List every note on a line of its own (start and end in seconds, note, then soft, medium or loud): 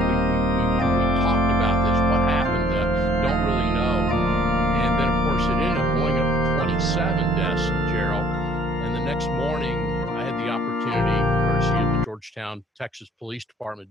0.00 0.78 D#1 medium
0.00 0.78 D#2 medium
0.00 0.78 G3 medium
0.00 0.78 A#3 medium
0.00 0.78 C4 medium
0.00 0.80 D#5 loud
0.80 2.41 F1 medium
0.80 2.41 F2 medium
0.80 2.41 F3 medium
0.80 2.41 A3 medium
0.80 2.41 C4 medium
0.80 2.41 D5 loud
2.45 4.07 D#1 medium
2.45 4.07 D#2 medium
2.45 4.07 F3 medium
2.45 4.07 A3 medium
2.45 4.07 F4 medium
2.45 3.26 C5 loud
3.28 4.09 D#5 loud
4.10 5.72 D1 medium
4.10 5.72 D2 medium
4.10 5.72 F3 medium
4.10 5.72 A#3 medium
4.10 5.72 F4 medium
4.10 5.72 D5 loud
5.75 6.57 D#1 medium
5.75 6.57 D#2 medium
5.75 6.57 D#3 soft
5.75 6.57 A#3 soft
5.75 6.57 G4 soft
5.75 6.57 C5 medium
6.60 7.44 F1 medium
6.60 7.44 F2 medium
6.60 7.44 D#3 soft
6.60 7.44 F3 soft
6.60 7.43 F4 soft
6.60 7.44 A4 medium
7.45 10.02 A#1 medium
7.45 10.02 A#2 medium
7.45 10.02 D3 soft
7.45 10.02 F3 soft
7.45 10.02 F4 soft
7.45 8.31 A4 medium
8.34 10.02 A#4 medium
10.07 10.90 A#3 medium
10.07 10.90 D4 medium
10.07 10.90 F4 medium
10.93 12.04 A#1 medium
10.93 12.04 A#2 medium
10.93 12.04 D3 medium
10.93 12.04 F3 medium
10.93 11.75 A#3 medium
10.93 11.73 G4 loud
11.76 12.04 A#3 medium
11.76 12.04 D4 medium
11.76 12.04 F4 medium